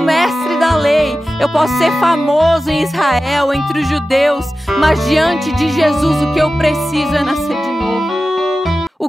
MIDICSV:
0, 0, Header, 1, 4, 480
1, 0, Start_track
1, 0, Tempo, 568182
1, 595, Time_signature, 7, 2, 24, 8
1, 7493, End_track
2, 0, Start_track
2, 0, Title_t, "Clean electric guitar"
2, 0, Program_c, 0, 27
2, 112, Note_on_c, 0, 61, 65
2, 247, Note_off_c, 0, 61, 0
2, 350, Note_on_c, 0, 62, 68
2, 485, Note_off_c, 0, 62, 0
2, 594, Note_on_c, 0, 64, 74
2, 728, Note_off_c, 0, 64, 0
2, 835, Note_on_c, 0, 62, 66
2, 969, Note_off_c, 0, 62, 0
2, 1071, Note_on_c, 0, 64, 68
2, 1339, Note_off_c, 0, 64, 0
2, 1550, Note_on_c, 0, 61, 74
2, 1684, Note_off_c, 0, 61, 0
2, 1788, Note_on_c, 0, 62, 74
2, 1923, Note_off_c, 0, 62, 0
2, 2027, Note_on_c, 0, 64, 75
2, 2162, Note_off_c, 0, 64, 0
2, 2267, Note_on_c, 0, 61, 67
2, 2402, Note_off_c, 0, 61, 0
2, 2509, Note_on_c, 0, 62, 79
2, 2643, Note_off_c, 0, 62, 0
2, 2750, Note_on_c, 0, 64, 64
2, 2884, Note_off_c, 0, 64, 0
2, 2990, Note_on_c, 0, 67, 76
2, 3124, Note_off_c, 0, 67, 0
2, 3228, Note_on_c, 0, 67, 62
2, 3363, Note_off_c, 0, 67, 0
2, 3470, Note_on_c, 0, 59, 69
2, 3738, Note_off_c, 0, 59, 0
2, 3951, Note_on_c, 0, 64, 91
2, 4085, Note_off_c, 0, 64, 0
2, 4189, Note_on_c, 0, 62, 67
2, 4324, Note_off_c, 0, 62, 0
2, 4430, Note_on_c, 0, 61, 66
2, 4564, Note_off_c, 0, 61, 0
2, 4672, Note_on_c, 0, 59, 70
2, 4806, Note_off_c, 0, 59, 0
2, 4908, Note_on_c, 0, 61, 76
2, 5043, Note_off_c, 0, 61, 0
2, 5154, Note_on_c, 0, 59, 69
2, 5422, Note_off_c, 0, 59, 0
2, 5631, Note_on_c, 0, 62, 66
2, 5766, Note_off_c, 0, 62, 0
2, 5874, Note_on_c, 0, 61, 79
2, 6008, Note_off_c, 0, 61, 0
2, 6111, Note_on_c, 0, 62, 70
2, 6246, Note_off_c, 0, 62, 0
2, 6350, Note_on_c, 0, 61, 68
2, 6486, Note_off_c, 0, 61, 0
2, 6592, Note_on_c, 0, 59, 71
2, 6727, Note_off_c, 0, 59, 0
2, 6834, Note_on_c, 0, 61, 67
2, 6969, Note_off_c, 0, 61, 0
2, 7075, Note_on_c, 0, 62, 69
2, 7210, Note_off_c, 0, 62, 0
2, 7311, Note_on_c, 0, 64, 84
2, 7448, Note_off_c, 0, 64, 0
2, 7493, End_track
3, 0, Start_track
3, 0, Title_t, "Tenor saxophone"
3, 0, Program_c, 1, 66
3, 0, Note_on_c, 1, 61, 95
3, 124, Note_on_c, 1, 59, 87
3, 137, Note_off_c, 1, 61, 0
3, 603, Note_on_c, 1, 57, 75
3, 615, Note_off_c, 1, 59, 0
3, 1078, Note_off_c, 1, 57, 0
3, 1313, Note_on_c, 1, 59, 101
3, 1998, Note_off_c, 1, 59, 0
3, 3955, Note_on_c, 1, 55, 89
3, 4176, Note_off_c, 1, 55, 0
3, 4202, Note_on_c, 1, 57, 80
3, 4442, Note_on_c, 1, 59, 85
3, 4455, Note_off_c, 1, 57, 0
3, 4913, Note_on_c, 1, 62, 93
3, 4926, Note_off_c, 1, 59, 0
3, 5393, Note_off_c, 1, 62, 0
3, 5405, Note_on_c, 1, 64, 78
3, 5877, Note_on_c, 1, 62, 89
3, 5889, Note_off_c, 1, 64, 0
3, 6366, Note_on_c, 1, 64, 96
3, 6378, Note_off_c, 1, 62, 0
3, 6837, Note_on_c, 1, 66, 97
3, 6850, Note_off_c, 1, 64, 0
3, 7307, Note_off_c, 1, 66, 0
3, 7312, Note_on_c, 1, 64, 114
3, 7493, Note_off_c, 1, 64, 0
3, 7493, End_track
4, 0, Start_track
4, 0, Title_t, "Upright bass"
4, 0, Program_c, 2, 32
4, 588, Note_on_c, 2, 43, 88
4, 691, Note_off_c, 2, 43, 0
4, 830, Note_on_c, 2, 35, 77
4, 1033, Note_off_c, 2, 35, 0
4, 1075, Note_on_c, 2, 45, 77
4, 1376, Note_off_c, 2, 45, 0
4, 1432, Note_on_c, 2, 49, 70
4, 1935, Note_off_c, 2, 49, 0
4, 2033, Note_on_c, 2, 40, 78
4, 2271, Note_on_c, 2, 52, 72
4, 2284, Note_off_c, 2, 40, 0
4, 2472, Note_off_c, 2, 52, 0
4, 2629, Note_on_c, 2, 40, 78
4, 2831, Note_off_c, 2, 40, 0
4, 2990, Note_on_c, 2, 49, 82
4, 3191, Note_off_c, 2, 49, 0
4, 3229, Note_on_c, 2, 40, 86
4, 3431, Note_off_c, 2, 40, 0
4, 3710, Note_on_c, 2, 35, 76
4, 3911, Note_off_c, 2, 35, 0
4, 3948, Note_on_c, 2, 43, 85
4, 4049, Note_off_c, 2, 43, 0
4, 4070, Note_on_c, 2, 38, 78
4, 4372, Note_off_c, 2, 38, 0
4, 4432, Note_on_c, 2, 43, 80
4, 4633, Note_off_c, 2, 43, 0
4, 4674, Note_on_c, 2, 43, 88
4, 5034, Note_on_c, 2, 38, 87
4, 5046, Note_off_c, 2, 43, 0
4, 5335, Note_off_c, 2, 38, 0
4, 5389, Note_on_c, 2, 49, 76
4, 5491, Note_off_c, 2, 49, 0
4, 5504, Note_on_c, 2, 38, 73
4, 5911, Note_off_c, 2, 38, 0
4, 5988, Note_on_c, 2, 40, 94
4, 6091, Note_off_c, 2, 40, 0
4, 6228, Note_on_c, 2, 55, 76
4, 6432, Note_off_c, 2, 55, 0
4, 6590, Note_on_c, 2, 55, 76
4, 6794, Note_off_c, 2, 55, 0
4, 7310, Note_on_c, 2, 40, 89
4, 7414, Note_off_c, 2, 40, 0
4, 7493, End_track
0, 0, End_of_file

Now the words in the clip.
mestre da lei, eu posso ser famoso em Israel, entre os judeus, mas diante de Jesus o que eu preciso é nascer de novo. O